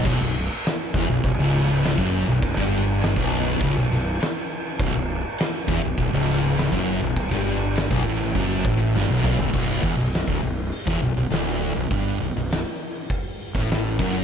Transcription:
<<
  \new Staff \with { instrumentName = "Distorted electric guitar" } { \clef bass \time 4/4 \key b \minor \tempo 4 = 101 b,,16 b,,8 r8. e,16 b,,16 b,,16 cis,4 fis,8 b,,16~ | b,,16 g,4 b,,8. cis,16 b,,16 b,,8 r4 | b,,16 b,,8 r8. e,16 b,,16 b,,16 cis,4 fis,8 b,,16~ | b,,16 g,4 b,,16 a,8 fis,8 a,8 g,16 b,,8 cis,16 |
b,,8 e,16 b,,8 d,16 b,,8 r16 e,16 b,,16 b,,16 d,8. b,,16 | g,8 b,,16 b,,8 r4. a,8. fis,8 | }
  \new Staff \with { instrumentName = "Fingered electric bass" } { \clef bass \time 4/4 \key b \minor b,,,16 b,,,8 r8. e,,16 b,,,16 b,,,16 cis,,4 fis,,8 b,,,16~ | b,,,16 g,,4 b,,,8. cis,,16 b,,,16 b,,,8 r4 | b,,,16 b,,,8 r8. e,,16 b,,,16 b,,,16 cis,,4 fis,,8 b,,,16~ | b,,,16 g,,4 b,,,16 a,,8 fis,,8 a,,8 g,,16 b,,,8 cis,,16 |
b,,,8 e,,16 b,,,8 d,,16 b,,,8 r16 e,,16 b,,,16 b,,,16 d,,8. b,,,16 | g,,8 b,,,16 b,,,8 r4. a,,8. fis,,8 | }
  \new DrumStaff \with { instrumentName = "Drums" } \drummode { \time 4/4 <cymc bd>4 <cymc sn>8 bd8 <cymc bd>8 sn8 <cymc sn>16 bd8. | <cymc bd>16 bd8. <cymc sn>16 bd8 sn16 <cymc bd>8 sn8 <cymc sn>4 | <cymc bd>4 <cymc sn>8 bd8 <cymc bd>8 sn8 <cymc sn>16 bd8. | <cymc bd>16 bd8. <cymc sn>16 bd8 sn16 <cymc bd>8 bd8 sn8 toml16 tomfh16 |
<cymc bd>8 bd8 <hho sn>16 bd8. hho16 bd8. <hho sn>4 | <hho bd>4 <hho sn>4 <hho bd>8. bd16 <hho sn>8 bd8 | }
>>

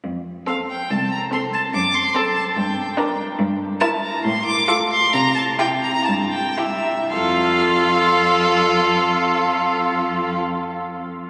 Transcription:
<<
  \new Staff \with { instrumentName = "Violin" } { \time 4/4 \key f \major \tempo 4 = 132 r4 f''8 g''8 a''8 bes''8 c'''8 a''8 | d'''8 c'''8 a''8 a''8 g''4. r8 | r4 a''8 bes''8 c'''8 d'''8 d'''8 c'''8 | bes''8 a''8 g''8 bes''16 bes''16 a''8 g''8 e''4 |
f''1~ | f''1 | }
  \new Staff \with { instrumentName = "Violin" } { \time 4/4 \key f \major r4 a'4 r4 a'4 | r4 a'4 r4 bes'4 | r4 bes'4 r4 a'4 | r4 g'4 r4 g'4 |
a'1~ | a'1 | }
  \new Staff \with { instrumentName = "Viola" } { \time 4/4 \key f \major r4 c'4 r4 c'4 | r4 c'4 r4 d'4 | r4 e'4 r4 f'4 | r4 e'4 r4 e'4 |
f'1~ | f'1 | }
  \new Staff \with { instrumentName = "Cello" } { \clef bass \time 4/4 \key f \major f,4 r4 c,4 r4 | fis,4 r4 g,4 r4 | g,4 r4 a,4 r4 | c4 r4 g,4 r4 |
f,1~ | f,1 | }
>>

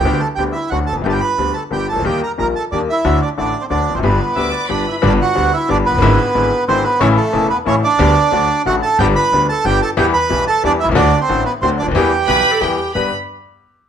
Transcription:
<<
  \new Staff \with { instrumentName = "Violin section" } { \time 3/4 \key g \major \tempo 4 = 182 r2. | r2. | r2. | r2. |
r4 d'''4 b''4 | r2. | r2. | r2. |
r2. | r2. | r2. | r2. |
r4 b''4 g''4 | b''8 r2 r8 | }
  \new Staff \with { instrumentName = "Bandoneon" } { \time 3/4 \key g \major << { g''8 a''8 g''8 e''8 fis''8 a''8 | g''32 a''32 g''16 b''4 a''8 g''8 a''8 | g''8 bes''8 bes''8 a''8 d''8 e''8~ | e''8 d''8 d''8. c''16 d''8. c''16 |
b'2 d''8 e''8 | d''8 fis''4 e''8 d''8 b'8~ | b'2 c''8 b'8 | cis''8 a'4 b'8 cis''8 d''8~ |
d''2 fis''8 a''8 | g''8 b''4 a''8 g''8 a''8 | g''8 b''4 a''8 d''8 e''8 | d''8. c''8. b'8 c''8 d''8 |
g''2 r4 | r2. | } \\ { g'8 a'8 g'8 e'8 fis'8 a'8 | g'16 g'16 b'4 a'8 g'8 a'8 | g'8 bes'8 bes'8 a'8 d'8 e'8~ | e'8 d'8 d'8. c'16 d'8. c'16 |
b2 d'8 e'8 | d'8 fis'4 e'8 d'8 b8~ | b2 c'8 b8 | cis'8 a4 b8 cis'8 d'8~ |
d'2 fis'8 a'8 | g'8 b'4 a'8 g'8 a'8 | g'8 b'4 a'8 d'8 e'8 | d'8. c'8. b8 c'8 d'8 |
g'2 r4 | r2. | } >> }
  \new Staff \with { instrumentName = "Clarinet" } { \time 3/4 \key g \major r2. | r2. | r2. | r2. |
r4 e''8 d''8 b'4 | r2. | r2. | r2. |
r2. | r2. | r2. | r2. |
r4 b'8. a'16 g'4 | b'8 r2 r8 | }
  \new Staff \with { instrumentName = "Grand piano" } { \clef bass \time 3/4 \key g \major <d, d g b g'>8 r8 <d, d g b g'>8 r8 <d, d fis a fis'>8 r32 e,32 f,32 fis,32 | <g,, g, d g b g'>8 r8 <d, d g b g'>8 r8 <g,, g, d g b g'>8 r32 c,32 cis,32 d,32 | <ees, ees g bes g'>8 r8 <bes,, bes, ees g bes g'>8 r8 <ees, ees g bes g'>8 r8 | <d, d fis a fis'>8 r8 <a,, a, d fis a fis'>8 r8 <d, d fis a fis'>8 r32 e,32 f,32 fis,32 |
<g,, g, d g b g'>8 r8 <d, d g b g'>8 r8 <g,, g, d g b g'>8 r8 | <g,, g, d g b g'>8 r8 <d, d g b g'>8 r8 <g,, g, d g b g'>8 r32 f,,32 fis,,32 g,,32 | <gis,, gis, d gis b e'>8 r8 <gis,, gis, d gis b e'>8 r8 <gis,, gis, d gis b e'>8 r8 | <a,, a, cis e a e'>8 r8 <e,, e, cis e a e'>8 r8 <a,, a, cis e a e'>8 r8 |
<d, d g b g'>8 r8 <d, d fis a fis'>8 r8 <a,, a, d fis a fis'>8 r8 | <g,, g, d g b g'>8 r8 <d, d g b g'>8 r8 <g,, g, d g b g'>8 r8 | <e, e g b g'>8 r8 <b,, b, e g b g'>8 r8 <e, e g b g'>8 r32 b,,32 c,32 cis,32 | <d, d fis a fis'>8 r8 <a,, a, d fis a fis'>8 r8 <d, d fis a fis'>8 r32 cis,32 d,32 ees,32 |
<e, e g b g'>8 r8 <b,, b, e g b g'>8 r8 <e, e g b g'>8 r8 | <g, b d' g'>8 r2 r8 | }
  \new Staff \with { instrumentName = "Upright bass" } { \clef bass \time 3/4 \key g \major d,16. r8 r32 d,16. r8 r32 d,16. r16 e,,32 f,,32 fis,,32 | g,,16. r8 r32 d,16. r8 r32 g,,16. r16 c,32 cis,32 d,32 | ees,16. r8 r32 bes,,16. r8 r32 ees,16. r8 r32 | d,16. r8 r32 a,,16. r8 r32 d,16. r16 e,,32 f,,32 fis,,32 |
g,,16. r8 r32 d,16. r8 r32 g,,16. r8 r32 | g,,16. r8 r32 d,16. r8 r32 g,,16. r16 f,,32 fis,,32 g,,32 | gis,,16. r8 r32 gis,,16. r8 r32 gis,,16. r8 r32 | a,,16. r8 r32 e,,16. r8 r32 a,,16. r8 r32 |
d,16. r8 r32 d,16. r8 r32 a,,16. r8 r32 | g,,16. r8 r32 d,16. r8 r32 g,,16. r8 r32 | e,16. r8 r32 b,,16. r8 r32 e,16. r16 b,,32 c,32 cis,32 | d,16. r8 r32 a,,16. r8 r32 d,16. r16 cis,32 d,32 ees,32 |
e,16. r8 r32 b,,16. r8 r32 e,16. r8 r32 | g,,8 r2 r8 | }
>>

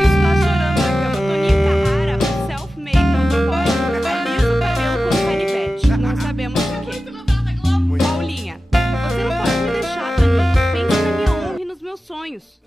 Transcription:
<<
  \new Staff \with { instrumentName = "Clean electric guitar" } { \time 4/4 \key ees \major \tempo 4 = 83 r4 <f bes des' g'>8 r4. <f bes des' g'>8 r8 | r4 <f bes des' g'>8 r4. <f bes des' g'>8 r8 | r4 <f c' d' aes'>8 r4. <f c' d' aes'>8 r8 | r4 <f c' d' aes'>8 r4. <f c' d' aes'>8 r8 | }
  \new Staff \with { instrumentName = "Tenor saxophone" } { \time 4/4 \key ees \major g'8 f'8 c'8 g2 r8 | f'16 c'16 bes16 f'16 c'16 bes16 f'16 c'16 bes16 f'16 c'16 bes16 g4 | r1 | f'16 c'16 bes16 f'16 c'16 bes16 f'16 c'16 bes16 f'16 c'16 bes16 aes4 | }
  \new Staff \with { instrumentName = "Reed electric piano" } { \clef bass \time 4/4 \key ees \major <des f g>1 | <f g des'>1 | <aes c' d'>1 | <aes c' f'>2. <aes c' d'>4 | }
  \new Staff \with { instrumentName = "Fingered electric bass" } { \clef bass \time 4/4 \key ees \major ees,2 ees,8 bes,,4. | ees,2 bes,,4.~ bes,,16 r16 | bes,,2 bes,,8 f,4. | bes,,2 f,4.~ f,16 r16 | }
  \new DrumStaff \with { instrumentName = "Drums" } \drummode { \time 4/4 <hh bd>8 hh8 <hh sn tamb>8 hh8 <hh bd>8 hh8 <hh sn tamb>8 hh8 | <hh bd>8 hh8 <hh sn tamb>8 hh8 <hh bd>8 hh8 <hh sn tamb>8 hh8 | <hh bd>8 hh8 <hh sn tamb>8 hh8 <hh bd>8 hh8 <hh sn tamb>8 hh8 | <hh bd>8 hh8 <hh sn tamb>8 hh8 <hh bd>8 <hh bd>8 <hh sn tamb>8 <hh bd>8 | }
>>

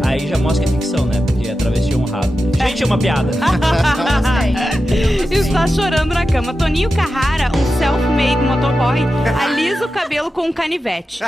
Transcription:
<<
  \new Staff \with { instrumentName = "Analog synth pad" } { \time 4/4 \key b \minor \tempo 4 = 96 << { g1 | a1 | <e g'>1 | <b, b d' a'>1 | } \\ { <b d'>1~ | <b d'>1~ | <b d'>1 | r1 | } >> }
  \new Staff \with { instrumentName = "Analog synth bass" } { \clef bass \time 4/4 \key b \minor b,,16 r16 b,,16 b,,16 b,,16 r16 b,,16 b,,16 b,,16 r16 a,,16 b,,16 b,,16 r16 b,,16 b,,16 | b,,16 r16 b,,16 b,,16 b,,16 r16 b,,16 b,,16 b,,16 r16 a,,16 b,,16 b,,16 r16 b,,16 b,,16 | e,,16 r16 e,,16 e,,16 e,,16 r16 e,,16 e,,16 e,16 r16 e,,16 e,,16 e,16 r16 e,,16 e,,16 | b,,2. r4 | }
  \new DrumStaff \with { instrumentName = "Drums" } \drummode { \time 4/4 <hh bd>16 hh16 hh16 hh16 hh16 hh16 <hh bd>16 hh16 <hh bd>16 hh16 hh16 hh16 hh16 hh16 <hh bd>16 hh16 | <hh bd>16 hh16 hh16 hh16 hh16 hh16 <hh bd>16 hh16 <hh bd>16 hh16 hh16 hh16 hh16 hh16 hh16 hh16 | <hh bd>16 hh16 hh16 hh16 hh16 hh16 <hh bd>16 hh16 <hh bd>16 hh16 <hh bd>16 hh16 hh16 hh16 <hh bd>16 hh16 | <cymc sn tomfh>4 r4 r4 r4 | }
>>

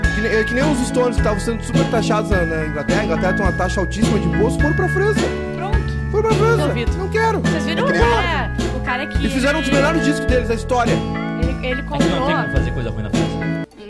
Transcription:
<<
  \new Staff \with { instrumentName = "Pedal steel guitar" } { \time 4/4 \key a \major \tempo 4 = 105 r1 | r1 | r1 | r1 |
r4 <a' e''>2.~ | <a' e''>1 | }
  \new Staff \with { instrumentName = "Clean electric guitar" } { \time 4/4 \key a \major <a' cis''>8 <a' cis''>8 <e' b'>4 <e' a'>4. r8 | <a' cis''>8 <gis' b'>8 <e' a'>8 <a' cis''>2 <gis' b'>8 | <a' cis''>8 <a' cis''>8 <fis' b'>4 <fis' a'>4. <gis' b'>8~ | <gis' b'>8 <a' cis''>8 <b' d''>8. <a' cis''>16 <gis' b'>4. <cis'' fis''>8~ |
<cis'' fis''>8 <cis'' e''>8 <cis'' e''>8 <a' cis''>4. r8 <d'' fis''>8~ | <d'' fis''>8 <cis'' e''>8 <cis'' e''>8 <a' cis''>4. r8 <gis' b'>8 | }
  \new Staff \with { instrumentName = "Steel-string acoustic guitar" } { \time 4/4 \key a \major << { r4 <e a cis' e'>8 <cis' e'>8 r4 <e a cis' e'>8 <cis' e'>8 | r4 <e a cis' e'>4 r4 <e a cis' e'>8 <cis' e'>8 | r4 <d a d' fis'>4 r4 <d a d' fis'>8 <d' fis'>8 | r4 <e gis b e'>4 r2 |
r4 <e a cis' e'>8 <cis' e'>8 r4 <e a cis' e'>4 | r4 <e a cis' e'>8 <cis' e'>8 r4 <e a cis' e'>8 <cis' e'>8 | } \\ { a,2 e,2 | a,2 e,2 | d2 a,2 | e,2 fis,4 gis,4 |
a,2 e,2 | a,2 e,2 | } >> }
  \new Staff \with { instrumentName = "Fingered electric bass" } { \clef bass \time 4/4 \key a \major a,,2 e,,2 | a,,4 a,,4 b,,4 cis,4 | d,2 cis,4 d,4 | e,2 b,,2 |
a,,2 e,,2 | a,,2 e,,2 | }
  \new DrumStaff \with { instrumentName = "Drums" } \drummode { \time 4/4 <cymc bd>4 <hho sn>4 <hho bd>4 <hho sn>4 | <hho bd>4 <hho sn>4 <hho bd>4 <hho sn>4 | <hho bd>4 <hho sn>4 <hho bd>4 <hho sn>4 | <hho bd>4 <hho sn>4 <hho bd>4 <hho sn>4 |
<hho bd>4 <hho sn>4 <hho bd>4 <hho sn>4 | <hho bd>4 <hho sn>4 <hho bd>4 <hho sn>4 | }
>>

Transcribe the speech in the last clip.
Que nem, eh, que nem os Stones que estavam sendo super taxados na, na Inglaterra. A Inglaterra tem uma taxa altíssima de imposto. Foram pra França. Pronto. Foram pra França. Resolvido. Não quero. Vocês viram É que o cara? O cara que. E fizeram um dos ele- melhores discos deles, a história. Ele, ele É comprou. que não tem como fazer coisa ruim na França.